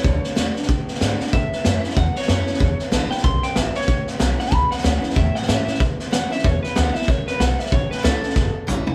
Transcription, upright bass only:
X:1
M:4/4
L:1/8
Q:"Swing" 1/4=188
K:A
V:1 name="Upright bass" clef=bass
D,, z E,, z F,, z G,, z | A,, z F,, z E,, z F,, z | E,, z A,,, z B,,, z G,,, z | z2 B,,, z C,, z D,, z |
E,, z G,, z F,, z =F,, z | E,, z D,, z3 B,,, z | A,,, z C,, z F,,, z G,,, z |]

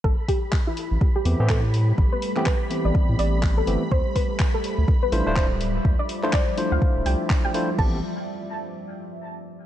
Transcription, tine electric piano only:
X:1
M:4/4
L:1/16
Q:"Swing 16ths" 1/4=124
K:Am
V:1 name="Tine electric piano"
z8 z2 [E,A,B,CG] [E,A,B,CG]2 z3 | z3 [E,A,B,CG] z2 [E,A,B,CG]8 [E,A,B,CG] z | z8 z2 [A,DEFc] [A,DEFc]2 z3 | z3 [A,DEFc] z2 [A,DEFc]8 [A,DEFc] z |
[E,A,B,CG]2 z12 z2 |]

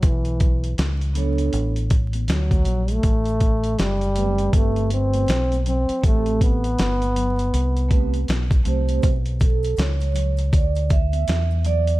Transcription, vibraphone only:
X:1
M:4/4
L:1/8
Q:"Swing 16ths" 1/4=80
K:Bphr
V:1 name="Vibraphone"
z3 [B,DA^c] z4 | z3 [A,B,CGB]3 z2 | [A,CGA] z4 [A,CGB] z [A,CGc] | z A ^c2 d e2 d |]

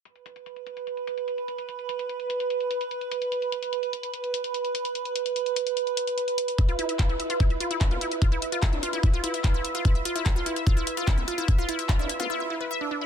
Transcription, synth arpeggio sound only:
X:1
M:4/4
L:1/16
Q:1/4=147
K:none
V:1 name="Synth arpeggio sound"
z16 | z16 | z16 | z16 |
e F E e F E e F E e F E e F E e | F E e F E e F E e F E e F E e F | E e F E e F E e F E e F E e F E | e F E e F E e F E e E B e D D E |]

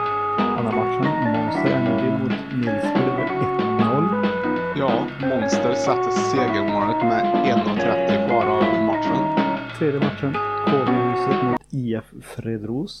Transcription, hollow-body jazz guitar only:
X:1
M:4/4
L:1/8
Q:"Swing" 1/4=187
K:F#
V:1 name="Hollow-body jazz guitar"
z2 [G,B,FA]3 z3 | z [=E,=G,=DF] z [G,A,C] z4 | z2 [=D,F,C=E]3 z3 | z3 [E,B,D] z2 [E,B,D] z |
z2 [E,A,D]2 z3 [F,B,D] | z4 z [E,B,=D] z2 | [F,A,EG]3 z2 [F,A,EG] z2 | [D,=G,C=E] z [D,G,CE] z4 z |
z3 [F,B,C] z3 [=E,B,D] |]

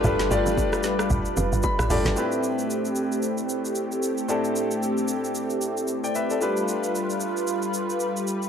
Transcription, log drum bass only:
X:1
M:4/4
L:1/16
Q:"Swing 16ths" 1/4=113
K:Am
V:1 name="Log drum bass" clef=bass
G,,,2 G,,,4 A,,,2 G,,, z F,,, G,,, z A,,, G,,, G,,, | z16 | z16 | z16 |]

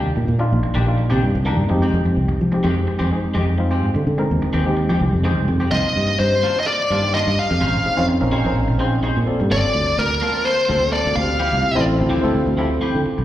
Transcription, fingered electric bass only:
X:1
M:4/4
L:1/16
Q:"Swing 16ths" 1/4=127
K:Cm
V:1 name="Fingered electric bass" clef=bass
E,, B,, B,,2 B,,, z B,,,3 C, G,, C,,2 G,, F,,2 | F,, F,, C,,2 F,2 F,,2 z F,, z2 F,,4 | A,, D, D,2 E,, z E,,3 F, C,, F,,2 C,, F,,2 | C,, z G,,2 G,,2 z4 G,,3 G,, z F,, |
B,,, A,,, z F,,2 B,,,2 B,,, B,,, B,,,3 z B,, z G,, | G,,, z D,,2 D,,2 z4 D,,3 D,, D,,2- | D,, C,, z =A,,,2 D,,2 D,, D,, D,,3 z D, z =B,,, |]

